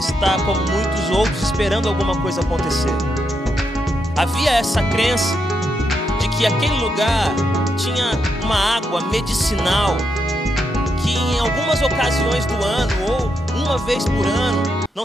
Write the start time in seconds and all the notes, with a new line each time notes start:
Already playing: B3 C#4
0.03 E4
0.08 C#2 C#3 E3 B3 D#4 D#5, kick, closed hi-hat, cabasa
0.26 C#4, closed hi-hat, frame drum
0.38 C#2 G#4, kick, mid tom, cabasa
0.54 E3 B3 C#4 D#4 F#4 G#4, closed hi-hat, cabasa
0.67 E4, closed hi-hat, cabasa
0.84 G#4, closed hi-hat
0.96 cabasa
1.13 G#1, cabasa
1.25 C#4, clap, closed hi-hat, mid tom, cabasa
1.42 G#1 C#4, closed hi-hat
1.54 E2, kick, cabasa
1.72 closed hi-hat, cabasa
1.83 B3, closed hi-hat, cabasa
2.00 C#4, kick, closed hi-hat
2.12 G#1, mid tom, cabasa
2.30 cabasa
2.41 C#2 B3 C#4, kick, closed hi-hat, cabasa
2.59 C#4, closed hi-hat, frame drum
2.70 C#2 G#4, cabasa
2.87 E3 B3 C#4 D#4 F#4 G#4, closed hi-hat, cabasa
3.00 B3, closed hi-hat, mid tom, cabasa
3.17 G#4, closed hi-hat
3.29 C#4, cabasa
3.46 G#1, frame drum, cabasa
3.58 kick, clap, closed hi-hat, cabasa
3.75 G#1 C#4, closed hi-hat
3.87 E2, kick, mid tom, cabasa
4.04 closed hi-hat, cabasa
4.16 B3, closed hi-hat, cabasa
4.33 C#4, closed hi-hat
4.45 G#1, kick, cabasa
4.61 F#3 A3 C#4 E4 G#4, cabasa
4.74 F#2 E3 A3 E4 F#4 G#4, kick, closed hi-hat, mid tom, cabasa
4.91 C#4, closed hi-hat, frame drum
5.03 F#2 G#4, kick, cabasa
5.19 F#3 A3 C#4 E4 F#4 G#4, closed hi-hat, cabasa
5.33 F#4, closed hi-hat, cabasa
5.50 G#4, closed hi-hat
5.62 mid tom, cabasa
5.80 C#2, cabasa
5.91 D#4, clap, closed hi-hat, cabasa
6.08 F#1 C#4, closed hi-hat
6.20 A2, kick, cabasa
6.37 closed hi-hat, cabasa
6.49 B3, closed hi-hat, mid tom, cabasa
6.67 C#4, kick, closed hi-hat
6.79 C#2, cabasa
6.96 cabasa
7.08 F#2 C#4 F#4, kick, closed hi-hat, cabasa
7.16 B3
7.25 C#4, closed hi-hat, frame drum
7.37 F#2 G#4, mid tom, cabasa
7.53 F#3 A3 C#4 E4 F#4 G#4, closed hi-hat, cabasa
7.66 C#4, closed hi-hat, cabasa
7.84 G#4, closed hi-hat
7.89 E4
7.95 D#4, cabasa
8.12 C#2, closed hi-hat, frame drum, cabasa
8.24 kick, clap, closed hi-hat, mid tom, cabasa
8.42 F#1 C#4, closed hi-hat
8.53 kick, cabasa
8.71 closed hi-hat, cabasa
8.83 B3, closed hi-hat, cabasa
9.00 C#4, closed hi-hat
9.12 kick, mid tom, cabasa
9.29 F#1, closed hi-hat, cabasa
9.41 C#2 C#3 B3 E4 D#5, kick, closed hi-hat, cabasa
9.58 C#4, closed hi-hat, frame drum
9.70 C#2 G#4, kick, mid tom, cabasa
9.86 E3 B3 C#4 D#4 F#4 G#4, closed hi-hat, cabasa
9.98 G#4, closed hi-hat, cabasa
10.16 G#4, closed hi-hat
10.29 cabasa
10.45 G#1, cabasa
10.57 F#4, clap, closed hi-hat, mid tom, cabasa
10.74 G#1 C#4, closed hi-hat
10.86 E2, kick, cabasa
11.04 closed hi-hat, cabasa
11.15 B3, closed hi-hat, cabasa
11.32 C#4, kick, closed hi-hat
11.44 G#1 E4, mid tom, cabasa
11.62 cabasa
11.74 C#2 C#4, kick, closed hi-hat, cabasa
11.90 C#4, closed hi-hat, frame drum
12.03 C#2 G#4, cabasa
12.18 E3 B3 C#4 D#4 F#4 G#4, closed hi-hat, cabasa
12.32 closed hi-hat, mid tom, cabasa
12.49 G#4, closed hi-hat
12.61 cabasa
12.78 G#1, frame drum, cabasa
12.90 kick, clap, closed hi-hat, cabasa
13.07 G#1 C#4, closed hi-hat
13.19 E2, kick, mid tom, cabasa
13.36 closed hi-hat, cabasa
13.48 B3, closed hi-hat, cabasa
13.65 C#4, closed hi-hat
13.77 G#1, kick, cabasa
13.93 F#3 A3 C#4 E4 G#4, cabasa
14.06 F#2 A3 C#4 F#4 G#4, kick, closed hi-hat, mid tom, cabasa
14.23 C#4, closed hi-hat, frame drum
14.36 F#2 G#4, kick, cabasa
14.51 F#3 A3 C#4 E4 F#4 G#4, closed hi-hat, cabasa
14.65 D#4, closed hi-hat, cabasa
14.82 G#4, closed hi-hat